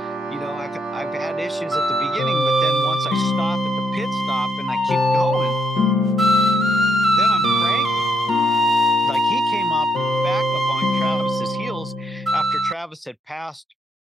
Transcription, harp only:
0, 0, Header, 1, 2, 480
1, 0, Start_track
1, 0, Tempo, 944882
1, 1109, Time_signature, 3, 2, 24, 8
1, 1110, Tempo, 910470
1, 2070, Tempo, 872093
1, 3030, Tempo, 840336
1, 5430, Tempo, 878477
1, 5910, Tempo, 950872
1, 6866, End_track
2, 0, Start_track
2, 0, Title_t, "Harp"
2, 0, Program_c, 0, 46
2, 1108, Note_on_c, 0, 48, 52
2, 1596, Note_on_c, 0, 55, 39
2, 1599, Note_on_c, 0, 60, 35
2, 1603, Note_on_c, 0, 64, 40
2, 2546, Note_off_c, 0, 48, 0
2, 2553, Note_on_c, 0, 48, 57
2, 2583, Note_off_c, 0, 55, 0
2, 3020, Note_off_c, 0, 64, 0
2, 3033, Note_on_c, 0, 55, 42
2, 3037, Note_on_c, 0, 65, 47
2, 3038, Note_on_c, 0, 57, 39
2, 3237, Note_off_c, 0, 60, 0
2, 3993, Note_on_c, 0, 46, 69
2, 4019, Note_off_c, 0, 48, 0
2, 4019, Note_off_c, 0, 55, 0
2, 4027, Note_off_c, 0, 57, 0
2, 4474, Note_on_c, 0, 58, 47
2, 4476, Note_on_c, 0, 62, 41
2, 4478, Note_off_c, 0, 65, 0
2, 4482, Note_on_c, 0, 65, 50
2, 5426, Note_on_c, 0, 48, 57
2, 5455, Note_off_c, 0, 46, 0
2, 5899, Note_on_c, 0, 55, 37
2, 5901, Note_off_c, 0, 65, 0
2, 5903, Note_on_c, 0, 60, 37
2, 5906, Note_on_c, 0, 64, 41
2, 6037, Note_off_c, 0, 62, 0
2, 6245, Note_off_c, 0, 58, 0
2, 6860, Note_off_c, 0, 48, 0
2, 6866, Note_off_c, 0, 55, 0
2, 6866, Note_off_c, 0, 60, 0
2, 6866, Note_off_c, 0, 64, 0
2, 6866, End_track
0, 0, End_of_file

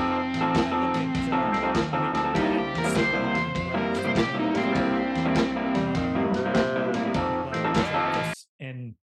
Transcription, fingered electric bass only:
0, 0, Header, 1, 2, 480
1, 0, Start_track
1, 0, Tempo, 598205
1, 1886, Time_signature, 4, 2, 24, 8
1, 6689, End_track
2, 0, Start_track
2, 0, Title_t, "Fingered electric bass"
2, 0, Program_c, 0, 33
2, 0, Note_on_c, 0, 29, 83
2, 266, Note_off_c, 0, 29, 0
2, 269, Note_on_c, 0, 33, 90
2, 435, Note_off_c, 0, 33, 0
2, 444, Note_on_c, 0, 29, 86
2, 747, Note_off_c, 0, 29, 0
2, 753, Note_on_c, 0, 33, 82
2, 917, Note_off_c, 0, 33, 0
2, 924, Note_on_c, 0, 34, 91
2, 1227, Note_off_c, 0, 34, 0
2, 1236, Note_on_c, 0, 36, 83
2, 1398, Note_off_c, 0, 36, 0
2, 1406, Note_on_c, 0, 39, 94
2, 1705, Note_off_c, 0, 39, 0
2, 1710, Note_on_c, 0, 38, 80
2, 1875, Note_off_c, 0, 38, 0
2, 1888, Note_on_c, 0, 36, 73
2, 2189, Note_off_c, 0, 36, 0
2, 2200, Note_on_c, 0, 40, 86
2, 2361, Note_off_c, 0, 40, 0
2, 2368, Note_on_c, 0, 36, 96
2, 2669, Note_off_c, 0, 36, 0
2, 2676, Note_on_c, 0, 40, 77
2, 2839, Note_off_c, 0, 40, 0
2, 2849, Note_on_c, 0, 41, 90
2, 3150, Note_off_c, 0, 41, 0
2, 3166, Note_on_c, 0, 43, 83
2, 3324, Note_off_c, 0, 43, 0
2, 3333, Note_on_c, 0, 46, 80
2, 3632, Note_off_c, 0, 46, 0
2, 3648, Note_on_c, 0, 45, 94
2, 3805, Note_off_c, 0, 45, 0
2, 3813, Note_on_c, 0, 36, 73
2, 4112, Note_off_c, 0, 36, 0
2, 4132, Note_on_c, 0, 40, 87
2, 4287, Note_off_c, 0, 40, 0
2, 4295, Note_on_c, 0, 36, 88
2, 4594, Note_off_c, 0, 36, 0
2, 4610, Note_on_c, 0, 40, 84
2, 4767, Note_off_c, 0, 40, 0
2, 4776, Note_on_c, 0, 41, 85
2, 5075, Note_off_c, 0, 41, 0
2, 5083, Note_on_c, 0, 43, 84
2, 5243, Note_off_c, 0, 43, 0
2, 5255, Note_on_c, 0, 46, 90
2, 5554, Note_off_c, 0, 46, 0
2, 5570, Note_on_c, 0, 45, 79
2, 5727, Note_off_c, 0, 45, 0
2, 5735, Note_on_c, 0, 29, 81
2, 6034, Note_off_c, 0, 29, 0
2, 6053, Note_on_c, 0, 33, 80
2, 6208, Note_off_c, 0, 33, 0
2, 6215, Note_on_c, 0, 29, 82
2, 6514, Note_off_c, 0, 29, 0
2, 6531, Note_on_c, 0, 33, 78
2, 6688, Note_off_c, 0, 33, 0
2, 6689, End_track
0, 0, End_of_file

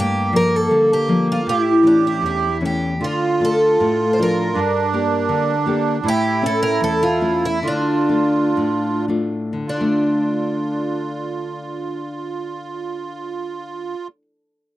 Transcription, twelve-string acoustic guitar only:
0, 0, Header, 1, 2, 480
1, 0, Start_track
1, 0, Key_signature, -1, "minor"
1, 0, Tempo, 761421
1, 922, Time_signature, 2, 2, 24, 8
1, 4296, Tempo, 825309
1, 4776, Tempo, 934579
1, 5256, Tempo, 1094891
1, 5736, Tempo, 1171875
1, 7824, End_track
2, 0, Start_track
2, 0, Title_t, "Twelve-string acoustic guitar"
2, 0, Program_c, 0, 25
2, 0, Note_on_c, 0, 67, 101
2, 209, Note_off_c, 0, 67, 0
2, 229, Note_on_c, 0, 70, 102
2, 353, Note_off_c, 0, 70, 0
2, 353, Note_on_c, 0, 69, 96
2, 585, Note_off_c, 0, 69, 0
2, 588, Note_on_c, 0, 67, 88
2, 798, Note_off_c, 0, 67, 0
2, 831, Note_on_c, 0, 65, 88
2, 938, Note_off_c, 0, 65, 0
2, 941, Note_on_c, 0, 64, 94
2, 1154, Note_off_c, 0, 64, 0
2, 1179, Note_on_c, 0, 62, 84
2, 1294, Note_off_c, 0, 62, 0
2, 1305, Note_on_c, 0, 64, 81
2, 1407, Note_off_c, 0, 64, 0
2, 1424, Note_on_c, 0, 64, 71
2, 1666, Note_off_c, 0, 64, 0
2, 1673, Note_on_c, 0, 67, 74
2, 1915, Note_off_c, 0, 67, 0
2, 1918, Note_on_c, 0, 65, 82
2, 2161, Note_off_c, 0, 65, 0
2, 2173, Note_on_c, 0, 69, 91
2, 2602, Note_off_c, 0, 69, 0
2, 2604, Note_on_c, 0, 72, 58
2, 2639, Note_off_c, 0, 72, 0
2, 2664, Note_on_c, 0, 70, 78
2, 3567, Note_off_c, 0, 70, 0
2, 3835, Note_on_c, 0, 67, 109
2, 4069, Note_off_c, 0, 67, 0
2, 4073, Note_on_c, 0, 69, 103
2, 4175, Note_off_c, 0, 69, 0
2, 4177, Note_on_c, 0, 70, 106
2, 4301, Note_off_c, 0, 70, 0
2, 4309, Note_on_c, 0, 69, 98
2, 4419, Note_on_c, 0, 65, 79
2, 4421, Note_off_c, 0, 69, 0
2, 4662, Note_off_c, 0, 65, 0
2, 4668, Note_on_c, 0, 64, 85
2, 4786, Note_off_c, 0, 64, 0
2, 4794, Note_on_c, 0, 62, 83
2, 5475, Note_off_c, 0, 62, 0
2, 5746, Note_on_c, 0, 62, 78
2, 7552, Note_off_c, 0, 62, 0
2, 7824, End_track
0, 0, End_of_file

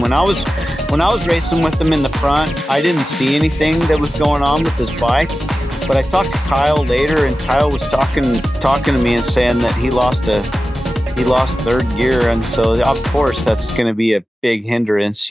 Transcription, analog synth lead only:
0, 0, Header, 1, 2, 480
1, 0, Start_track
1, 0, Key_signature, -6, "minor"
1, 0, Tempo, 419580
1, 57, Time_signature, 4, 2, 24, 8
1, 15781, End_track
2, 0, Start_track
2, 0, Title_t, "Analog synth lead"
2, 0, Program_c, 0, 81
2, 57, Note_on_c, 0, 75, 108
2, 355, Note_off_c, 0, 75, 0
2, 537, Note_on_c, 0, 73, 99
2, 760, Note_off_c, 0, 73, 0
2, 897, Note_on_c, 0, 75, 102
2, 1120, Note_off_c, 0, 75, 0
2, 1257, Note_on_c, 0, 77, 98
2, 1481, Note_off_c, 0, 77, 0
2, 1617, Note_on_c, 0, 78, 98
2, 1840, Note_off_c, 0, 78, 0
2, 1976, Note_on_c, 0, 73, 101
2, 2275, Note_off_c, 0, 73, 0
2, 2457, Note_on_c, 0, 70, 95
2, 2681, Note_off_c, 0, 70, 0
2, 2817, Note_on_c, 0, 73, 97
2, 3041, Note_off_c, 0, 73, 0
2, 3177, Note_on_c, 0, 70, 98
2, 3401, Note_off_c, 0, 70, 0
2, 3538, Note_on_c, 0, 70, 99
2, 3761, Note_off_c, 0, 70, 0
2, 3897, Note_on_c, 0, 70, 105
2, 4195, Note_off_c, 0, 70, 0
2, 4377, Note_on_c, 0, 68, 98
2, 4600, Note_off_c, 0, 68, 0
2, 4737, Note_on_c, 0, 70, 100
2, 4960, Note_off_c, 0, 70, 0
2, 5097, Note_on_c, 0, 70, 98
2, 5320, Note_off_c, 0, 70, 0
2, 5456, Note_on_c, 0, 73, 101
2, 5680, Note_off_c, 0, 73, 0
2, 5816, Note_on_c, 0, 70, 103
2, 6114, Note_off_c, 0, 70, 0
2, 6297, Note_on_c, 0, 68, 98
2, 6520, Note_off_c, 0, 68, 0
2, 6656, Note_on_c, 0, 70, 99
2, 6880, Note_off_c, 0, 70, 0
2, 7016, Note_on_c, 0, 70, 96
2, 7240, Note_off_c, 0, 70, 0
2, 7376, Note_on_c, 0, 73, 98
2, 7600, Note_off_c, 0, 73, 0
2, 7736, Note_on_c, 0, 73, 102
2, 8035, Note_off_c, 0, 73, 0
2, 8217, Note_on_c, 0, 70, 98
2, 8440, Note_off_c, 0, 70, 0
2, 8576, Note_on_c, 0, 73, 99
2, 8800, Note_off_c, 0, 73, 0
2, 8937, Note_on_c, 0, 75, 101
2, 9160, Note_off_c, 0, 75, 0
2, 9297, Note_on_c, 0, 77, 99
2, 9520, Note_off_c, 0, 77, 0
2, 9657, Note_on_c, 0, 75, 104
2, 9955, Note_off_c, 0, 75, 0
2, 10137, Note_on_c, 0, 73, 97
2, 10360, Note_off_c, 0, 73, 0
2, 10497, Note_on_c, 0, 70, 100
2, 10720, Note_off_c, 0, 70, 0
2, 10857, Note_on_c, 0, 70, 98
2, 11080, Note_off_c, 0, 70, 0
2, 11217, Note_on_c, 0, 68, 99
2, 11440, Note_off_c, 0, 68, 0
2, 11577, Note_on_c, 0, 70, 99
2, 11875, Note_off_c, 0, 70, 0
2, 12057, Note_on_c, 0, 68, 95
2, 12281, Note_off_c, 0, 68, 0
2, 12417, Note_on_c, 0, 70, 100
2, 12641, Note_off_c, 0, 70, 0
2, 12777, Note_on_c, 0, 70, 97
2, 13001, Note_off_c, 0, 70, 0
2, 13137, Note_on_c, 0, 73, 100
2, 13360, Note_off_c, 0, 73, 0
2, 13497, Note_on_c, 0, 70, 105
2, 13795, Note_off_c, 0, 70, 0
2, 13977, Note_on_c, 0, 68, 100
2, 14200, Note_off_c, 0, 68, 0
2, 14337, Note_on_c, 0, 70, 99
2, 14560, Note_off_c, 0, 70, 0
2, 14698, Note_on_c, 0, 70, 99
2, 14921, Note_off_c, 0, 70, 0
2, 15057, Note_on_c, 0, 73, 98
2, 15280, Note_off_c, 0, 73, 0
2, 15417, Note_on_c, 0, 75, 104
2, 15715, Note_off_c, 0, 75, 0
2, 15781, End_track
0, 0, End_of_file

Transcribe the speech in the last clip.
When I was when I was racing with him in the front, I didn't see anything that was going on with his bike. But I talked to Kyle later, and Kyle was talking talking to me and saying that he lost a he lost third gear, and so of course that's going to be a big hindrance,